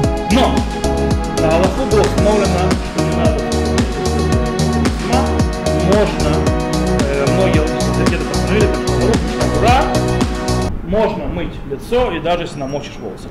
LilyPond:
<<
  \new Staff \with { instrumentName = "Electric grand piano" } { \time 4/4 \key cis \dorian \tempo 4 = 112 <cis' e' gis' e''>16 r4 r16 <cis' e' gis' e''>4 <cis' e' gis' e''>4. | \key dis \phrygian <ais dis' fis' dis''>4. <ais dis' fis' dis''>2~ <ais dis' fis' dis''>8 | <ais dis' fis' dis''>16 r4 r16 <ais dis' fis' dis''>4 <ais dis' fis' dis''>4. | <b dis' fis' dis''>4. <b dis' fis' dis''>2~ <b dis' fis' dis''>8 |
<b dis' fis' dis''>16 r4 r16 <b dis' fis' dis''>4 <b dis' fis' dis''>4. | }
  \new Staff \with { instrumentName = "String section" } { \time 4/4 \key cis \dorian << { <b gis'>1 | \key dis \phrygian <ais fis'>1~ | <ais fis'>1 | <b fis'>1~ |
<b fis'>1 | } \\ { <e gis>1 | <dis fis>1~ | <dis fis>1~ | <dis fis>1~ |
<dis fis>1 | } >> }
  \new Staff \with { instrumentName = "Analog synth bass" } { \clef bass \time 4/4 \key cis \dorian r8 cis,16 cis,16 r8 cis,16 cis,16 r8 gis,,16 cis,16 r8 cis,16 gis,,16 | \key dis \phrygian r8 dis,16 dis,16 r8 dis,16 dis,16 r8 dis,16 dis,16 r8 dis,16 dis,16 | r8 dis,16 dis,16 r8 dis,16 dis,16 r8 dis,16 dis,16 r8 dis,16 dis,16 | r8 b,,16 b,,16 r8 b,,16 b,,16 r8 b,,16 b,,16 r8 b,,16 b,,16 |
r8 b,,16 b,,16 r8 b,,16 b,,16 r8 b,,16 b,,16 r8 b,,16 fis,,16 | }
  \new DrumStaff \with { instrumentName = "Drums" } \drummode { \time 4/4 <hh bd tamb>16 <hh tamb>16 <hh tamb>16 <hh tamb>16 <hh bd sn tamb>16 <hh sn tamb>16 <hh tamb>16 <hh tamb>16 <hh bd tamb>16 <hh tamb>16 <hh tamb>16 <hh tamb>16 <hc hh bd sn tamb>16 <hh tamb>16 <hh tamb>16 <hc hh tamb>16 | <cymc hh bd tamb>16 <hh tamb>16 <hho tamb>16 <hh tamb>16 <hc hh bd sn tamb>16 <hh tamb>16 <hho tamb>16 <hh tamb>16 <hh bd tamb>16 <hh tamb>16 <hho tamb>16 <hh tamb>16 <hc hh bd sn tamb>16 <hh tamb>16 <hho tamb>16 <hh tamb>16 | <hh bd tamb>16 <hh tamb>16 <hho tamb>16 <hh tamb>16 <hc hh bd sn tamb>16 <hh sn tamb>16 <hho tamb>16 <hh tamb>16 <hh bd tamb>16 <hh tamb>16 <hho tamb>16 <hh tamb>16 <hc hh bd sn tamb>16 <hh tamb>16 <hho tamb>16 <hh tamb>16 | <hh bd tamb>16 <hh tamb>16 <hho tamb>16 <hh tamb>16 <hc hh bd sn tamb>16 <hh tamb>16 <hho tamb>16 <hh tamb>16 <hh bd tamb>16 <hh tamb>16 <hho tamb>16 <hh tamb>16 <hc hh bd sn tamb>16 <hh tamb>16 <hho tamb>16 <hh tamb>16 |
<hh bd tamb>16 <hh tamb>16 <hho tamb>16 <hh tamb>16 <hc hh bd sn tamb>16 <hh sn tamb>16 <hc hho tamb>16 <hh tamb>16 <hh bd tamb>16 <hh tamb>16 <hho tamb>16 <hh tamb>16 <hc hh bd sn tamb>16 <hh tamb>16 <hho tamb>16 <hh tamb>16 | }
>>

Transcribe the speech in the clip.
Но на Аллаху было установлено, что не надо с этого, с этого сходить с ума, можно э, многие логические авторитеты постановили, так что рух Мишна Бура можно мыть лицо и даже если намочишь волосы.